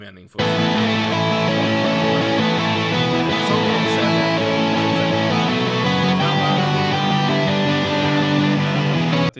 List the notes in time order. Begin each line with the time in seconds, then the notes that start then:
0.39 A2 E3 A3 B3 C#4 E4 A4 B4
0.57 A2 E3 A3 C#4 E4 A4
0.76 A2 E3 A3 C#4 E4 A4
0.94 A2 E3 A3 C#4 E4 A4
1.12 A2 E3 A3 C#4 E4 A4 E5
1.30 A2 E3 A3 C#4 E4 A4
1.48 A2 E3 A3 C#4 E4 A4 C#5
1.66 A2 E3 A3 C#4 E4 A4
1.84 A2 E3 A3 C#4 E4 A4 C#5
2.02 A2 E3 A3 C#4 E4 A4
2.20 A2 E3 A3 C#4 E4 A4 C#5
2.38 A2 E3 A3 B3 C#4 E4 A4 B4
2.57 A2 E3 A3 C#4 E4 A4
2.75 A2 E3 A3 C#4 E4 A4
2.92 E2 B2 E3 B3 E4 B4
3.11 E2 B2 E3 B3 E4 B4
3.30 A2 E3 A3 B3 C#4 E4 A4 B4
3.49 A2 E3 A3 C#4 E4 A4
3.65 A2 E3 A3 C#4 A4
3.69 E4 A4
3.84 A2 E3 A3 C#4 E4 A4
4.02 A2 E3 A3 C#4 E4 E5
4.06 A4
4.21 A2 E3 A3 C#4 E4 A4
4.37 A2 E3 A3 C#4 C#5
4.42 E4 A4
4.57 A2 E3 A3 C#4 E4 A4
4.74 A2 E3 A3 C#4 E4 C#5
4.78 A4
4.94 A2 E3 A3 C#4 E4 A4
5.11 A2 E3 A3 C#4 E4 A4 C#5
5.30 A2 E3 A3 B3 C#4 E4 A4 B4
5.48 B2 F#3 A3 B3 F#4 A4
5.66 B2 F#3 B3 F#4
5.84 F#2 C#3 F#3 B3 C#4 F#4 B4 C#5
6.02 F#2 C#3 F#3 C#4 F#4 C#5
6.20 G2 D3 G3 B3 D4 G4 B4 G5
6.38 G2 D3 G3 B3 D4 G4 B4
6.57 G2 D3 G3 B3 D4 F#4 G4 B4 F#5
6.75 G2 D3 G3 B3 D4 G4 B4
6.93 G2 D3 G3 B3 D4 G4 B4 G5
7.10 G2 D3 G3 B3 D4 G4 B4
7.28 G2 D3 G3 B3 D4 E4 G4 B4 E5
7.46 G2 D3 G3 B3 D4 G4 D5
7.50 B4
7.65 G2 D3 G3 B3 D4 G4 B4
7.84 G2 D3 G3 B3 D4 G4 B4
8.02 G2 D3 G3 B3 D4 G4 B4
8.21 G2 D3 G3 B3 D4 G4 B4
8.38 G2 D3 G3 B3 D4 G4 B4
8.57 G2 D3 G3 B3 D4 G4 B4
8.75 G2 D3 G3 B3 D4 G4 B4
8.93 E2 B2 E3 B3 E4 G#4 B4
9.12 E2 B2 E3 B3 C#4 E4 G#4 B4 C#5